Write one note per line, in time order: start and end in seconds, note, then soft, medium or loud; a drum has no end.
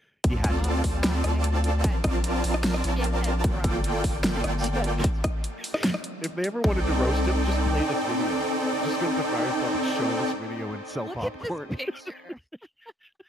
0.24 0.82 D2 medium
0.24 0.82 C4 loud
0.24 0.82 F4 medium
0.24 0.82 A4 medium
0.24 0.82 D5 medium
0.24 0.82 A5 loud
0.24 kick loud
0.24 closed hi-hat medium
0.44 kick loud
0.44 closed hi-hat medium
0.64 closed hi-hat medium
0.84 1.22 D2 medium
0.84 1.22 C4 medium
0.84 1.22 F4 medium
0.84 1.22 A4 medium
0.84 1.22 D5 medium
0.84 1.22 A5 medium
0.84 kick medium
0.84 open hi-hat medium
1.04 snare loud
1.04 closed hi-hat medium
1.24 1.86 D2 loud
1.24 1.82 C4 loud
1.24 1.82 F4 medium
1.24 1.82 A4 medium
1.24 1.82 D5 medium
1.24 1.82 A5 loud
1.24 cross-stick medium
1.24 closed hi-hat medium
1.44 closed hi-hat medium
1.64 closed hi-hat medium
1.84 2.42 A#1 medium
1.84 2.42 C4 loud
1.84 2.42 F4 medium
1.84 2.42 A#4 medium
1.84 2.42 D5 medium
1.84 2.42 A5 loud
1.84 kick loud
1.84 closed hi-hat medium
2.04 kick loud
2.04 cross-stick medium
2.04 closed hi-hat medium
2.24 closed hi-hat medium
2.44 2.82 A#1 loud
2.44 2.82 C4 medium
2.44 2.82 F4 medium
2.44 2.82 A#4 medium
2.44 2.82 D5 medium
2.44 2.82 A5 medium
2.44 open hi-hat medium
2.54 cross-stick medium
2.64 snare loud
2.64 closed hi-hat medium
2.74 cross-stick medium
2.84 3.46 A#1 loud
2.84 3.42 C4 medium
2.84 3.42 F4 medium
2.84 3.42 A#4 medium
2.84 3.42 D5 medium
2.84 3.42 A5 loud
2.84 closed hi-hat medium
3.04 closed hi-hat medium
3.24 closed hi-hat medium
3.44 4.02 G1 medium
3.44 4.02 A#3 loud
3.44 4.02 F4 medium
3.44 4.02 A4 medium
3.44 4.02 D5 medium
3.44 4.02 G5 loud
3.44 kick loud
3.44 closed hi-hat medium
3.64 kick loud
3.64 closed hi-hat medium
3.84 closed hi-hat medium
4.04 4.42 G1 loud
4.04 4.42 A#3 medium
4.04 4.42 F4 medium
4.04 4.42 A4 medium
4.04 4.42 D5 medium
4.04 4.42 G5 medium
4.04 kick medium
4.04 open hi-hat medium
4.24 snare loud
4.24 closed hi-hat medium
4.44 5.02 G1 loud
4.44 5.02 A#3 medium
4.44 5.02 F4 medium
4.44 5.02 A4 medium
4.44 5.02 D5 medium
4.44 5.02 G5 loud
4.44 cross-stick medium
4.44 closed hi-hat medium
4.64 closed hi-hat medium
4.84 closed hi-hat medium
5.04 kick loud
5.04 closed hi-hat medium
5.24 kick loud
5.24 cross-stick medium
5.24 closed hi-hat medium
5.44 closed hi-hat medium
5.64 open hi-hat medium
5.74 cross-stick medium
5.84 snare loud
5.84 closed hi-hat medium
5.94 cross-stick medium
6.04 closed hi-hat medium
6.24 closed hi-hat medium
6.44 closed hi-hat medium
6.64 7.80 C2 medium
6.64 10.30 C4 medium
6.64 10.30 D#4 medium
6.64 10.30 A4 medium
6.64 10.30 D5 medium
6.64 10.30 G5 medium
6.64 kick loud